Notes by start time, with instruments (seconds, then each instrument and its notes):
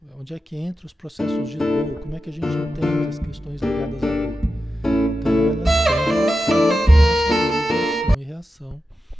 1.19 steel-string acoustic guitar A3 D4 E4 A4
1.60 steel-string acoustic guitar A3 D4 E4 A4
2.42 steel-string acoustic guitar D3 A#3 D4 F4 A4
2.82 steel-string acoustic guitar D3 A#3 D4 F4 A4
3.22 upright bass G1
3.62 steel-string acoustic guitar A#3 D4 G4 A4
4.02 steel-string acoustic guitar A#3 D4 G4 A4
4.43 upright bass A1
4.84 steel-string acoustic guitar A3 C#4 E4 A4
5.25 steel-string acoustic guitar A3 C#4 E4 A4
5.66 upright bass D2, violin E5
5.88 violin C5
5.92 violin D5
5.97 violin C5
6.06 steel-string acoustic guitar A3 D4 E4 A4, violin D5
6.28 violin E5
6.47 steel-string acoustic guitar A3 D4 E4 A4, violin D5
6.71 violin C5
6.87 upright bass D2, violin A#4
7.29 steel-string acoustic guitar A#3 D4 F4 A4, violin A4
7.52 violin A4
7.70 steel-string acoustic guitar A#3 D4 F4 A4, violin A#4
8.08 upright bass G1